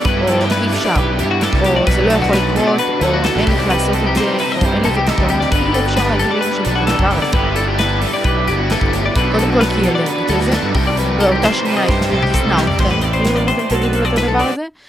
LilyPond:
<<
  \new Staff \with { instrumentName = "Clean electric guitar" } { \time 4/4 \key c \lydian \tempo 4 = 132 b'8 a'16 g'16 b'8 a'16 d''16 b'8 g'16 fis'16 a'8 g'16 d''16 | b'8 a'16 fis'16 b'8 a'16 d''16 b'8 a'16 fis'16 a'8 g'16 d''16 | b'8 a'16 g'16 c''8 b'16 ees''16 c''8 a'16 g'16 a'8 g'16 d''16 | b'8 a'16 fis'16 b'8 a'16 d''16 b'8 g'16 fis'16 a'8 g'16 d''16 |
b'8 a'16 g'16 b'8 a'16 d''16 b'8 g'16 fis'16 a'8 g'16 d''16 | b'8 a'16 fis'16 b'8 a'16 d''16 b'8 a'16 fis'16 a'8 g'16 d''16 | b'8 a'16 g'16 c''8 b'16 ees''16 c''8 a'16 g'16 a'8 g'16 d''16 | c''16 b'16 d''16 c''8 d''16 c''8 a'16 b'8 d''16 b'16 a'16 d''8 | }
  \new Staff \with { instrumentName = "Clean electric guitar" } { \time 4/4 \key c \lydian << { r8 e'8 d'4 g'8 e'4. | r8 fis'8 d'4 b'4. r8 | g'8 c'16 ees'8. c''8 g'8 c''8 ees'8 r8 | <g d' fis' b'>4 d'2 g'16 a'16 d'8 |
<g d' e' g'>8 e'8 d'4 g'8 d'16 e'4~ e'16 | <b d' fis' a'>8 fis'8 d'4 b'4. r8 | g'8 ees'4 c''8 g'8 c''8 c'16 ees'16 r8 | g'8 b'4 g'8 <b d' fis' a'>8 a'4 fis'8 | } \\ { <g, g>4. g4 g,8 g,8 a,8 | b,4. b4 a,8 b,8 c8~ | c4 g4 g4. c8 | g,4. g4 d4. |
g,4. g4 g,8 g,8 a,8 | b,4. b4 a,8 b,8 c8~ | c4 g4 g4. c8 | a,4. a8 b,4. b8 | } >> }
  \new Staff \with { instrumentName = "Overdriven electric guitar" } { \time 4/4 \key c \lydian <g b e' g'>4 <g b e' g'>8 <b e' g'>4 <b e' g'>8 <g b e' g'>4 | <b, fis b d' fis'>4 <b, fis b d' fis'>8 <b d' fis'>4 <b d' fis'>8 <fis b d' fis'>8 <c g c' ees' g'>8 | <c g c' ees' g'>4 <c g c' ees' g'>8 <c' ees' g'>4 <c' ees' g'>8 <g c' ees' g'>4 | <g b d' g'>4 <g b d' g'>8 <b d' g'>4 <b d' g'>8 <g b d' g'>4 |
<g b e' g'>4 <g b e' g'>8 <b e' g'>4 <b e' g'>8 <g b e' g'>4 | <b, fis b d' fis'>4 <b, fis b d' fis'>8 <b d' fis'>4 <b d' fis'>8 <fis b d' fis'>8 <c ees g c' g'>8 | <c ees g c' g'>4 <c ees g c' g'>8 <g c' g'>4 <g c' g'>8 <ees g c' g'>4 | r1 | }
  \new Staff \with { instrumentName = "Fingered electric bass" } { \clef bass \time 4/4 \key c \lydian g,2 b,,8 g,8. c,8. | b,,2 r8 d,8. a,,16 c,8~ | c,4. r8 g,8 c,8. d,8. | g,,2 r8 b,,8. fis,,8 r16 |
g,,2 b,,8 g,,8. g,,8. | b,,2 r8 d,8. g,16 c,8~ | c,4. r8 g,8 c,8. c,8. | a,,2 b,,2 | }
  \new DrumStaff \with { instrumentName = "Drums" } \drummode { \time 4/4 <hh bd>8 hh16 sn16 <hh sn>8 hho8 <hh bd>8 hh8 <hh sn>16 <bd sn>16 hh8 | <hh bd>8 hh16 sn16 <hh sn>8 hh8 hh8 hh8 <hh sn>16 sn16 <hho bd>8 | hh8 hh8 <hh sn>8 hho8 <hh bd>8 hh8 <hh sn>16 bd16 hh16 sn16 | <hh bd>8 hh8 <hh sn>8 hh8 hh8 hh8 <hh sn>16 bd16 hho16 sn16 |
<hh bd>8 hh8 <hh sn>8 hho8 <hh bd>8 hh8 <hh sn>16 bd16 hh8 | <hh bd>8 hh8 <hh sn>8 hh8 hh8 hh16 sn16 <hh sn>8 <hho bd>8 | hh8 hh8 <hh sn>8 hho8 <bd sn>16 sn8 toml16 bd8 sn16 tomfh16 | <cymc bd>16 hh16 hh16 hh16 <hh sn>16 hh16 hh16 hh16 hh16 hh16 hh16 hh16 <hh sn>8 hho8 | }
>>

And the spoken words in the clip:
או אי אפשר, או זה לא יכול לקרות, או אין איך לעשות את זה, או אין לזה פתרון. אי אפשר להגיד לאמא שלי את הדבר הזה. קודם כל כי היא אלרגית לזה, ובאותה שנייה היא תשנא אתכם, כאילו אם אתם תגידו לה את הדבר הזה,